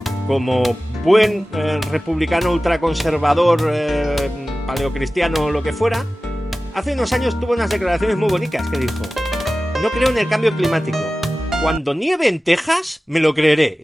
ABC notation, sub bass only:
X:1
M:4/4
L:1/16
Q:1/4=102
K:Eblyd
V:1 name="Sub bass" clef=bass
G,,3 G,,2 D,,2 G,3 G,,4 D,,2 | B,,,3 B,,,2 F,,2 B,,3 A,,,4 G,,,2 | G,,,3 G,,,2 D,,2 G,,3 G,,,4 D,,2 | E,,3 E,,2 B,,,2 E,3 E,,4 B,,,2 |
E,,3 B,,,2 E,6- E, E, =B,,, _B,,,2 |]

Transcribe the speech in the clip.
como buen eh, republicano ultraconservador, eh, paleocristiano o lo que fuera, hace unos años tuvo unas declaraciones muy bonitas que dijo, no creo en el cambio climático. Cuando nieve en Texas, me lo creeré.